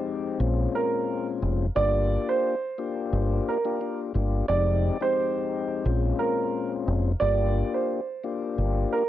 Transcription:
Already playing: F2 G#3 C4 D#4 G4 C5
0.40 A#1 A#2 G#3 C4 C#4 F4
0.75 A#4
1.42 F1
1.75 G1 A#3 D4 F4 G4 D5
2.29 C5
2.78 A#3 D4 F4 G4
3.13 G1
3.48 A#4
3.65 A#3 D4 F4 G4
3.81 A#3 D4 F4 G4
4.14 G1 A#3 D4 F4 G4
4.48 F1 F2 G#3 C4 D#4 G4 D5
5.00 F2 G#3 C4 D#4 G4 C5
5.85 A#1 A#2 G#3 C4 C#4 F4
6.19 A#4
6.88 F1
7.20 G1 A#3 D4 F4 G4 D5
7.74 C5
8.24 A#3 D4 F4 G4
8.58 G1
8.92 A#4

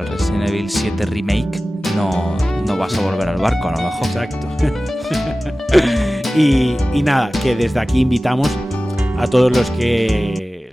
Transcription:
Already playing: D2 D3 A3 B3
0.06 F#3 A3 D4
0.11 A4
0.19 E2 E3 F#3 G3 B3 D4 E4 G4, kick, closed hi-hat
0.35 E2
0.48 closed hi-hat
0.62 muted fingered electric bass stroke
0.74 D2 E3 F#3 G3 B3 D4 G4, snare, closed hi-hat, tambourine
0.89 E2
1.02 closed hi-hat
1.29 E3 F#3 G3 D4, kick, closed hi-hat
1.57 closed hi-hat
1.84 E3 F#3 G3 B3 D4 G4, snare, closed hi-hat, tambourine
2.11 E2 E3 B3 D4 G4, closed hi-hat
2.26 B3 D4 G4
2.39 B1 B2 A3 C#4 D4 F#4, kick, closed hi-hat
2.67 A4, closed hi-hat
2.93 F#2 B2 A3 C#4 D4 F#4, snare, closed hi-hat, tambourine
2.98 B4
3.12 D5
3.21 A1, closed hi-hat
3.37 E5, snare
3.48 B1 A3 C#4 D4 F#5, kick, closed hi-hat
3.76 F#5, closed hi-hat
4.03 F#2 B2 A3 C#4 D4 F#4, snare, closed hi-hat, tambourine
4.30 D2 B2 A3 D4 F#4, closed hi-hat
4.46 A3 D4 F#4
4.59 A3 C#4 D4 A4, kick, closed hi-hat
4.74 B1 B4
4.86 D5, closed hi-hat
5.03 E5, muted fingered electric bass stroke
5.13 A1 B2 A3 C#4 D4 F#4, snare, closed hi-hat, tambourine
5.29 B1
5.41 closed hi-hat
5.46 D5
5.60 D5
5.68 B2 A3 B3 D4 E5, kick, closed hi-hat
5.87 D5
5.96 kick, closed hi-hat
6.24 B2 A3 C#4 D4 F#4 B4, snare, closed hi-hat, tambourine
6.51 B1 B2 A3 D4 F#4, kick, closed hi-hat
6.66 A3 D4 F#4
6.79 E2 E3 G3 B3 D4 F#4 G4, kick, closed hi-hat
7.06 closed hi-hat
7.34 B1 E3 G3 B3 D4 G4 A4, snare, closed hi-hat, tambourine
7.61 D2, closed hi-hat
7.88 E2 G3 D4 F#4, kick, closed hi-hat
8.16 closed hi-hat
8.43 B1 E3 G3 B3 D4 F#4 G4, snare, closed hi-hat, tambourine
8.71 G2 E3 B3 D4 G4, closed hi-hat
8.86 B3 D4 G4
8.98 G3 D4 F#4, kick, closed hi-hat
9.14 E2
9.26 closed hi-hat
9.41 muted fingered electric bass stroke
9.51 D2 E3 G3 B3 D4 A4, snare, closed hi-hat, tambourine
9.56 G4
9.68 E2
9.81 closed hi-hat
9.97 snare
10.07 E3 G3 D4 F#4, kick, closed hi-hat
10.36 closed hi-hat

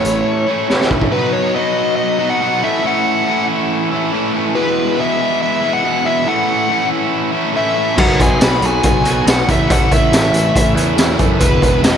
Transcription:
Already playing: A2 E3 A3 C#4 E4 C#5
0.05 A1, closed hi-hat
0.47 E3 A3 C#4 E4
0.51 A2
0.67 A2 E3 A3 C#4, snare
0.72 E4
0.81 snare
0.91 kick
1.01 kick
1.11 B2 F#3 B3 D#4 B4
1.15 F#4
1.33 C#5
1.54 F#3 B3 D#4 F#4 D#5
1.96 D#5
2.19 B3 D#4 F#4
2.30 F#5
2.40 B2 F#3 B3 D#4 F#4
2.61 A2 E3 A3 C#4 E4 E5
2.83 A2 E3 A3 C#4 E4
2.87 F#5
3.25 E3 A3 C#4
3.30 E4
3.91 A3 C#4 E4
4.12 A2 E3 A3 C#4 E4
4.34 A3 C#4 E4
4.54 E2 B2 E3 G#3 B3 E4 B4
4.97 E3 G#3 B3 E4 E5
5.43 E5
5.61 G#3 B3 E4
5.65 E3
5.73 F#5
5.84 E2 B2 E3 G#3 B3 E4
6.05 E3 G#3 B3 E4 E5
6.26 A2 E3 A3 C#4 F#5
6.30 E4
6.69 E3 A3 C#4 E4
7.33 A3 C#4 E4
7.53 A2 E3 A3 C#4 E4 E5
7.75 A3 C#4 E4
7.96 B1 B2 F#3 B3 D#4 F#5, kick, crash
8.01 F#4
8.19 B1 G#5, kick, closed hi-hat
8.39 B1 F#3 B3 D#4 F#4, snare, closed hi-hat, tambourine
8.44 B5
8.62 B1, closed hi-hat
8.66 G#5
8.83 B1, kick, closed hi-hat
9.04 B1 D#4 F#4, closed hi-hat
9.08 B3
9.25 B1 B2 F#3 B3 D#4 F#4, snare, closed hi-hat, tambourine
9.30 F#5
9.47 A1 A2 E3 A3 C#4 E4 E5, kick, closed hi-hat
9.68 A1 A2 E3 A3 C#4 E4 F#5, kick, closed hi-hat
9.91 A1 E5, kick, closed hi-hat
10.12 A1 E3 A3 C#4, snare, closed hi-hat, tambourine
10.16 E4
10.33 A1, closed hi-hat
10.55 A1, kick, closed hi-hat
10.75 E2 C#4 E4, closed hi-hat
10.79 A3
10.97 E2 A2 E3 A3 C#4, snare, closed hi-hat, tambourine
11.01 E4
11.18 F#2 A3 C#4 E4, kick, closed hi-hat
11.39 E1 E2 B2 E3 G#3 B3 E4 B4, kick, closed hi-hat
11.62 E1, kick, closed hi-hat
11.82 E1 E3 G#3 B3 D#5, snare, closed hi-hat, tambourine
11.86 E4

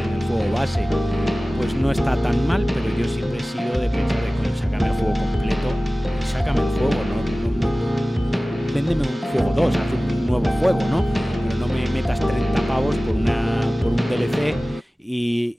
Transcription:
Already playing: F1 D#3 G#3 A#3 G5
0.04 F4, ride
0.21 ride
0.40 C5, snare
0.56 ride
0.75 F5, kick
0.90 G#1 D#3 G#3 A#3 G4, ride
1.11 snare
1.26 F1 F4, snare, ride
1.62 F4, snare, ride
1.81 kick
1.97 A#1 D3 A#3 C4 F4 G#4, kick, ride
2.16 A#4
2.33 ride
2.52 G#4, kick
2.68 snare, ride
2.87 F4, snare
3.04 ride
3.23 F1 C5
3.39 ride
3.58 F5, snare
3.74 A#1 C5, kick, ride
3.92 D3 A#3 C4 D4 A#4, snare
4.10 C4, snare, ride
4.45 A#1 C5, ride
4.64 G#1, kick
4.79 F1 D#3 G#3 A#3 F4 G5, kick, ride
4.99 A#4, ride
5.15 ride
5.34 G#4, kick
5.51 snare, ride
5.69 F4, ride
5.86 ride
6.05 C5, snare
6.21 ride
6.40 F5, kick
6.55 G#1 D#3 G#3 A#3 G4, ride
6.76 snare
6.92 F1 F4, snare, ride
7.27 F4, snare, ride
7.46 kick
7.61 A#1 D3 A#3 C4 F4 G#4, kick, ride
7.81 A#4
7.98 ride
8.16 G#4, kick
8.33 snare, ride
8.52 F4, snare
8.68 ride
8.87 F1 C5
9.04 ride
9.23 F5, snare
9.37 A#1 D3 G#3 A#3 C4 G4, kick, ride
9.58 snare
9.74 F4, snare, ride
10.09 F4, ride
10.28 kick
10.43 F1 D#3 G#3 A#3 F4 G5, kick, ride
10.64 A#4, ride
10.80 ride
10.99 G#4, kick
11.15 snare, ride
11.34 F4, ride
11.50 ride
11.70 C5, snare
11.86 ride
12.05 F5, kick
12.20 G#1 D#3 G#3 A#3 G4, ride
12.41 snare
12.56 F1 F4, snare, ride
12.92 F4, snare, ride
13.11 kick
13.26 A#1 D3 A#3 C4 F4 G#4, kick, ride
13.46 A#4
13.62 ride
13.81 G#4, kick
13.98 snare, ride
14.17 F4, snare
14.33 snare, ride
14.52 F1 C5

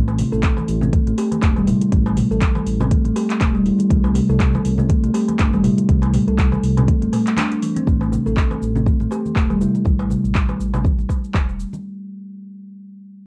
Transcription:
Already playing: A1
0.08 darbuka ka, cabasa
0.18 open hi-hat, muted conga, darbuka dum, cabasa
0.32 A1 A4, cabasa
0.43 kick, clap, closed hi-hat, cabasa
0.57 darbuka ka, muted conga, high conga, cabasa
0.68 A1, open hi-hat, cabasa
0.81 C4, low conga, cabasa
0.93 A3, kick, closed hi-hat, high conga, cabasa
1.07 A1 A3, closed hi-hat, muted conga, cabasa
1.18 G4, open hi-hat, darbuka ka, cabasa
1.31 closed hi-hat, darbuka tek, high conga, cabasa
1.42 E1, kick, clap, closed hi-hat, darbuka tek, cabasa
1.56 G3, darbuka ka, high conga, cabasa
1.67 E4, mid tom, open hi-hat, darbuka dum, cabasa
1.81 closed hi-hat, muted conga, cabasa
1.92 A1 A3, kick, closed hi-hat, high conga, cabasa
2.06 darbuka ka, darbuka tek, cabasa
2.17 mid tom, open hi-hat, muted conga, darbuka dum, cabasa
2.31 A1 A4, cabasa
2.42 kick, clap, closed hi-hat, cabasa
2.55 darbuka ka, muted conga, high conga, cabasa
2.67 A1, open hi-hat, cabasa
2.80 C4, darbuka tek, low conga, cabasa
2.91 A3, kick, closed hi-hat, high conga, cabasa
3.05 A1 A3, closed hi-hat, muted conga, cabasa
3.16 G4, open hi-hat, darbuka ka, cabasa
3.30 clap, closed hi-hat, cabasa
3.41 E1, kick, clap, closed hi-hat, muted conga, darbuka tek, high conga, cabasa
3.55 G3, cabasa
3.66 E4, open hi-hat, cabasa
3.79 closed hi-hat, muted conga, cabasa
3.90 C2 A3, kick, closed hi-hat, high conga, cabasa
4.04 darbuka ka, cabasa
4.14 open hi-hat, muted conga, darbuka dum, cabasa
4.29 C2 A4, cabasa
4.40 kick, clap, closed hi-hat, cabasa
4.53 muted conga, darbuka ka, high conga, cabasa
4.65 C2, open hi-hat, cabasa
4.78 C4, low conga, cabasa
4.89 A3, kick, closed hi-hat, high conga, cabasa
5.04 C2 A3, closed hi-hat, muted conga, cabasa
5.14 G4, open hi-hat, darbuka ka, cabasa
5.28 closed hi-hat, darbuka tek, high conga, cabasa
5.39 G1, kick, clap, closed hi-hat, muted conga, darbuka tek, cabasa
5.53 G3, darbuka ka, high conga, cabasa
5.63 E4, mid tom, open hi-hat, darbuka dum, cabasa
5.78 closed hi-hat, muted conga, cabasa
5.89 C2 A3, kick, closed hi-hat, high conga, cabasa
6.02 closed hi-hat, darbuka ka, darbuka tek, cabasa
6.14 mid tom, open hi-hat, muted conga, darbuka dum, cabasa
6.28 C2 A4, closed hi-hat, cabasa
6.38 kick, clap, closed hi-hat, cabasa
6.52 darbuka ka, muted conga, high conga, cabasa
6.63 C2, open hi-hat, cabasa
6.77 C4, closed hi-hat, mid tom, darbuka tek, low conga, cabasa
6.88 A3, kick, closed hi-hat, high conga, cabasa
7.02 G1 A3, closed hi-hat, muted conga, cabasa
7.13 A3, mid tom, open hi-hat, darbuka ka, darbuka tek, cabasa
7.27 clap, closed hi-hat, cabasa
7.37 D4, clap, closed hi-hat, muted conga, high conga, darbuka tek, cabasa
7.52 D4, closed hi-hat, cabasa
7.62 E3, open hi-hat, cabasa
7.76 C4, closed hi-hat, muted conga, cabasa
7.87 A1 A3, kick, high conga, cabasa
8.01 darbuka ka, cabasa
8.12 muted conga, darbuka dum, cabasa
8.26 A1 A4, cabasa
8.37 kick, clap, cabasa
8.51 muted conga, darbuka ka, high conga, cabasa
8.62 A1, cabasa
8.76 C4, low conga, cabasa
8.86 A3, kick, high conga, cabasa
9.00 A1 A3, muted conga, cabasa
9.11 G4, darbuka ka, darbuka tek, cabasa
9.26 high conga, cabasa
9.36 E1, kick, clap, darbuka tek, cabasa
9.50 G3, darbuka ka, high conga, cabasa
9.61 E4, darbuka dum, cabasa
9.75 muted conga, cabasa
9.85 A1, kick, high conga, cabasa
9.99 darbuka ka, darbuka tek, cabasa
10.10 muted conga, darbuka dum, cabasa
10.24 A1, cabasa
10.35 kick, clap, cabasa
10.48 muted conga, darbuka ka, high conga, cabasa
10.60 A1, cabasa
10.74 darbuka tek, low conga, cabasa
10.84 kick, high conga, cabasa
10.99 A1, muted conga, cabasa
11.09 kick, darbuka ka, cabasa
11.24 cabasa
11.34 E1, kick, clap, muted conga, darbuka tek, high conga, cabasa
11.49 cabasa
11.60 cabasa
11.73 muted conga, cabasa

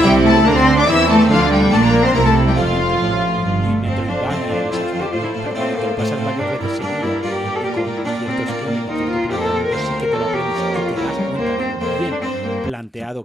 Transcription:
0.00 G3 C4 E4 G4
0.04 C2 C3 E4 G4 G5
0.24 A3 A4 A5
0.45 D2 D3 A#3 D4 A#4 A#5
0.55 C4 C5 C6
0.78 D4 D5 D6
0.88 E2 E3 C4 E4 E5 E6
1.10 A3 A4 A5
1.27 D2 D3 A3 D4 F5
1.31 D3 F3 D4 F4
1.50 G3 G4 G5
1.70 A#1 A#2 A3 A#3 D4 F4 A5
1.74 A#2 A4
1.83 A#3 A#4 A#5
2.03 C4 C5 C6
2.13 C2 C3 A#3 C4 E4 A#4 A#5
2.24 A3 A4 A5
2.47 G3 G4 G5
2.54 F1 F2 F3 A3 C4 F4 F5
2.59 F2
3.01 A1 A2
3.44 G1 G2
3.65 A3
3.86 F2 C4 C5 F5 A5
4.07 F2 D4 C5 F5 A5
4.29 F2 A3 C4 F4 C5 F5 A5
4.49 F2 D4 C5 F5 A5
4.71 F2 A3 C4 E4 F4 C5 F5 A5
4.81 F4
4.92 F2 C5 F5 A5
5.02 G4
5.12 A2 F4 C5 F5 A5
5.23 E4
5.33 A2 C5 F5 A5
5.46 D4
5.54 A2 A3 C4 F4 C5 F5 A5
5.75 A2 A#3 C5 F5 A5
5.97 A2 A3 C4 F4 C5 F5 A5
6.18 A2 C4 C5 F5 A5
6.38 G2 D4 A#4 D5 G5
6.60 G2 E4 A#4 D5 G5
6.80 G2 A#3 D4 A#4 D5 G5
7.01 G2 E4 A#4 D5 G5
7.22 G2 A#3 D4 F4 A#4 D5 G5
7.33 G4
7.42 G2 A#4 D5 G5
7.56 A4
7.63 A#2 G4 A#4 D5 G5
7.76 F4
7.84 A#2 A#4 D5 G5
7.97 E4
8.05 A#2 A#3 D4 A#4 D5 G5
8.26 A#2 C4 A#4 D5 G5
8.46 A#2 A#3 D4 A#4 D5 G5
8.67 A#2 A#4 D5 G5
8.88 D#2 D#4 A#4 C5 G5
9.11 F4
9.30 F2 A#3 C4 G4 A#4 C5 G5
9.41 A4
9.63 A#4
9.71 D2 A#3 C4 A#4 C5 G5
10.03 A#4
10.12 E2 A4 A#4 C#5 G5
10.34 G4
10.55 F2 A#3 C#4
10.76 F4
10.96 C#2 A#3 C#4 E4 A#4 C#5 G5
11.18 G3
11.38 D#2 A#3 C5 G5
11.59 C4
11.79 F2 A#3 C4 C5 G5
12.01 C4
12.12 D4
12.21 G2 C4 C5 G5
12.44 A#3
12.63 F2 A3 C5 F5

